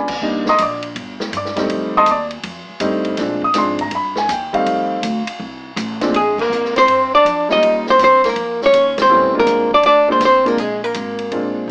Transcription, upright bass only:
0.00 0.21 C#2 loud
0.21 0.58 C2 medium
0.59 0.95 A#1 medium
0.96 1.32 G1 medium
1.33 1.69 G2 loud
1.70 2.06 F2 medium
2.06 2.43 D#2 medium
2.43 2.67 F2 medium
2.69 muted upright bass stroke soft
2.80 3.17 G2 loud
3.18 3.54 A#2 medium
3.54 3.91 G#2 medium
3.91 4.28 G2 medium
4.29 4.65 D#2 loud
4.66 5.02 F2 medium
5.03 5.26 D2 loud
5.28 muted upright bass stroke soft
5.40 5.76 C2 medium
5.76 6.13 A1 loud
6.14 6.49 A#1 medium
6.50 6.86 C2 medium
6.88 7.24 G2 medium
7.25 7.61 F2 medium
7.62 7.98 D#2 medium
7.99 8.35 G2 medium
8.36 8.72 F2 medium
8.73 9.08 D#2 loud
9.09 9.32 A#1 medium
9.33 muted upright bass stroke soft
9.47 9.83 C2 medium
9.83 10.20 D2 medium
10.20 10.57 C2 medium
10.57 10.94 A#1 medium
10.95 11.31 G#1 medium
11.32 11.67 A#1 medium
11.67 11.71 D2 medium

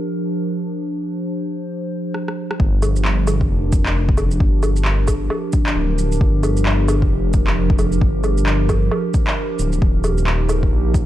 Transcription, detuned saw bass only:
2.60 3.49 G1 medium
3.50 4.16 F1 loud
4.17 4.39 F1 loud
4.41 5.29 G1 medium
5.76 6.20 D1 medium
6.21 7.10 G1 medium
7.11 7.77 F1 medium
7.79 8.00 F1 loud
8.02 8.90 G1 medium
9.59 9.80 D1 medium
9.82 10.71 D#1 medium
10.71 11.06 A#1 loud

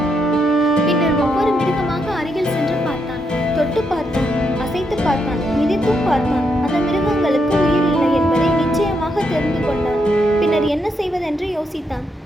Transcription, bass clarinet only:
0.00 1.23 D4 medium
1.21 2.04 C4 medium
5.42 5.84 A3 medium
5.82 6.69 B3 medium
6.68 7.51 D4 medium
7.52 7.97 D4 medium
7.95 9.21 E4 loud
9.62 10.68 G#4 loud

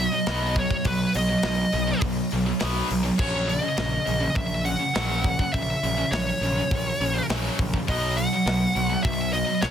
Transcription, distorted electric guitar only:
0.00 0.11 B2 medium
0.00 0.11 F#3 medium
0.12 0.26 B2 medium
0.12 0.26 F#3 medium
0.27 0.55 B2 loud
0.27 0.55 F#3 loud
0.27 0.55 B3 loud
0.57 0.71 B2 medium
0.57 0.70 F#3 medium
0.71 0.84 B2 medium
0.71 0.85 F#3 medium
0.86 1.12 B2 medium
0.86 1.12 F#3 medium
1.15 1.29 B2 medium
1.15 1.29 F#3 medium
1.30 1.43 B2 medium
1.30 1.44 F#3 medium
1.44 1.71 B2 medium
1.44 1.71 F#3 medium
1.73 1.87 B2 medium
1.73 1.86 F#3 medium
1.87 2.00 B2 medium
1.87 2.01 F#3 medium
2.01 2.28 B2 medium
2.01 2.29 F#3 medium
2.32 2.45 B2 medium
2.32 2.45 F#3 medium
2.46 2.58 B2 medium
2.46 2.59 F#3 medium
2.60 2.88 B2 medium
2.60 2.87 F#3 medium
2.60 2.89 B3 loud
2.88 3.02 B2 medium
2.88 3.02 F#3 medium
3.03 3.18 B2 medium
3.03 3.18 F#3 medium
3.18 3.46 F#2 loud
3.18 3.46 C#3 loud
3.18 3.47 F#3 loud
3.47 3.61 F#2 medium
3.47 3.61 C#3 medium
3.62 3.75 F#2 medium
3.62 3.76 C#3 medium
3.77 4.04 F#2 medium
3.77 4.04 C#3 medium
4.06 4.20 F#2 medium
4.06 4.19 C#3 medium
4.20 4.34 F#2 medium
4.20 4.35 C#3 loud
4.35 4.63 F#2 medium
4.35 4.63 C#3 medium
4.65 4.79 F#2 medium
4.65 4.79 C#3 medium
4.80 4.93 F#2 medium
4.80 4.95 C#3 medium
4.94 5.23 F#2 medium
4.94 5.23 C#3 medium
4.94 5.24 F#3 loud
5.24 5.38 F#2 medium
5.24 5.38 C#3 medium
5.39 5.52 F#2 medium
5.39 5.53 C#3 medium
5.54 5.80 F#2 medium
5.54 5.81 C#3 medium
5.84 5.97 F#2 medium
5.84 5.96 C#3 medium
5.98 6.12 F#2 medium
5.98 6.12 C#3 loud
6.13 6.39 F#2 medium
6.13 6.39 C#3 medium
6.43 6.56 F#2 medium
6.43 6.56 C#3 medium
6.57 6.70 F#2 medium
6.57 6.71 C#3 medium
6.72 6.98 F#2 medium
6.72 6.98 C#3 medium
7.01 7.14 F#2 medium
7.01 7.14 C#3 medium
7.15 7.28 F#2 medium
7.15 7.29 C#3 medium
7.29 7.57 F#2 medium
7.29 7.57 C#3 loud
7.29 7.58 F#3 loud
7.59 7.72 F#2 medium
7.59 7.72 C#3 medium
7.73 7.87 F#2 medium
7.73 7.88 C#3 medium
7.87 8.15 B2 loud
7.87 8.15 F#3 loud
7.87 8.16 B3 loud
8.17 8.31 B2 medium
8.17 8.32 F#3 medium
8.32 8.45 B2 medium
8.32 8.45 F#3 medium
8.46 8.72 B2 medium
8.46 8.73 F#3 loud
8.75 8.89 B2 medium
8.75 8.88 F#3 medium
8.90 9.03 B2 medium
8.90 9.03 F#3 medium
9.04 9.31 B2 medium
9.04 9.31 F#3 medium
9.33 9.46 B2 medium
9.33 9.46 F#3 medium
9.47 9.61 B2 medium
9.47 9.62 F#3 medium
9.62 9.71 B2 medium
9.62 9.71 F#3 loud
9.62 9.71 B3 medium

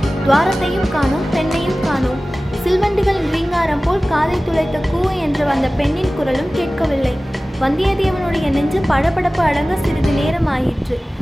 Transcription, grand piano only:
0.03 0.79 G#2 medium
0.03 0.69 C#4 medium
0.03 0.69 D#4 medium
0.03 0.69 F#4 medium
0.03 0.70 G#4 medium
1.02 1.79 G#2 medium
1.02 1.27 C4 medium
1.02 1.27 D#4 medium
1.02 1.27 F#4 medium
1.02 1.27 G#4 medium
1.33 1.80 C4 medium
1.33 1.81 D#4 medium
1.33 1.81 F#4 medium
1.33 1.81 A#4 medium
2.03 2.39 A#3 medium
2.03 2.39 F4 medium
2.03 2.39 F#4 medium
2.03 2.39 G#4 medium
2.52 3.19 A#3 medium
2.52 3.19 F4 medium
2.52 3.19 F#4 medium
2.52 3.19 G#4 medium
4.02 4.39 A#3 medium
4.02 4.39 D4 medium
4.02 4.39 F#4 medium
4.02 4.39 G#4 medium
4.53 5.20 A#3 medium
4.53 5.20 D4 medium
4.53 5.20 F#4 medium
4.53 5.20 G#4 medium
5.35 5.53 C5 medium
5.35 5.53 F#5 medium
5.54 5.83 C5 soft
5.54 5.83 F5 medium
5.85 6.32 F4 soft
5.85 6.32 A#4 medium
6.03 6.80 G2 medium
6.03 6.39 A#3 medium
6.03 6.40 C#4 medium
6.03 6.40 D#4 medium
6.03 6.40 G4 medium
6.53 7.20 A#3 medium
6.53 7.20 C#4 medium
6.53 7.20 D#4 medium
6.53 7.21 A#4 medium
8.04 8.81 G#2 medium
8.04 8.40 G#3 medium
8.04 8.40 C#4 medium
8.04 8.40 D#4 medium
8.04 8.40 F#4 medium
8.54 9.21 G#3 medium
8.54 9.21 C#4 medium
8.54 9.21 D#4 medium
8.54 9.21 F#4 medium
10.04 10.33 G#2 medium
10.04 10.33 G#3 medium
10.04 10.33 A#3 medium
10.04 10.33 C4 medium
10.04 10.33 D#4 medium
10.04 10.33 G4 medium

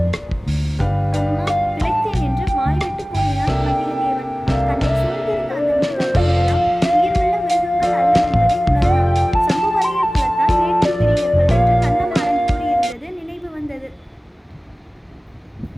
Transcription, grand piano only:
0.00 0.82 A#3 medium
0.00 0.81 F4 medium
0.00 0.82 A4 medium
0.00 0.82 C5 medium
0.00 0.82 D5 medium
0.79 1.01 G3 medium
0.79 1.01 D4 medium
0.79 1.02 B4 medium
0.79 1.02 F5 medium
1.13 1.97 G3 medium
1.13 1.97 D4 medium
1.13 1.98 B4 medium
1.13 1.98 F5 medium
3.47 3.70 C3 medium
3.47 3.71 A#3 medium
3.47 3.71 D4 medium
3.47 3.71 A4 medium
3.47 3.71 E5 medium
4.47 4.70 C3 medium
4.47 4.71 A#3 medium
4.47 4.71 D4 medium
4.47 4.71 A4 medium
4.47 4.72 E5 medium
4.81 5.04 C3 medium
4.81 5.05 A#3 medium
4.81 5.05 D4 medium
4.81 5.05 A4 medium
4.81 5.05 E5 medium
6.14 6.99 F3 medium
6.14 6.99 F4 medium
6.14 6.99 A4 medium
6.14 6.99 D5 medium
7.82 8.44 F3 medium
7.82 8.44 F4 medium
7.82 8.45 A4 medium
7.82 8.45 D5 medium
8.82 9.66 F3 medium
8.82 9.66 F4 medium
8.82 9.66 A4 medium
8.82 9.67 D5 medium
10.48 11.11 F3 medium
10.48 11.11 F4 medium
10.48 11.11 A4 medium
10.48 11.11 D5 medium
11.48 12.32 A#3 medium
11.48 12.32 F4 medium
11.48 12.33 G4 medium
11.48 12.33 C#5 medium

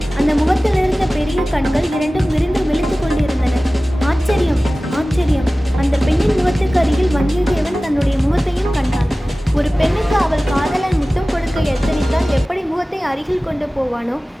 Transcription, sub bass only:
0.00 0.36 F1 loud
0.37 0.72 C2 medium
0.73 1.27 F1 loud
1.28 1.82 F1 loud
2.19 2.73 F1 loud
2.74 3.27 F1 loud
3.29 3.63 C2 medium
3.65 4.18 C2 loud
4.19 4.73 C2 loud
5.11 5.64 C2 loud
5.65 6.18 C2 loud
6.19 6.54 G1 medium
6.55 7.12 C2 loud
7.10 7.63 G#1 loud
8.02 8.55 G#1 loud
8.56 9.09 G#1 loud
9.10 9.45 D#1 medium
9.47 10.00 G#1 loud
10.01 10.54 G#1 loud
10.92 11.45 F1 loud
11.47 12.00 F1 loud
12.01 12.36 C2 medium
12.37 12.45 F1 loud

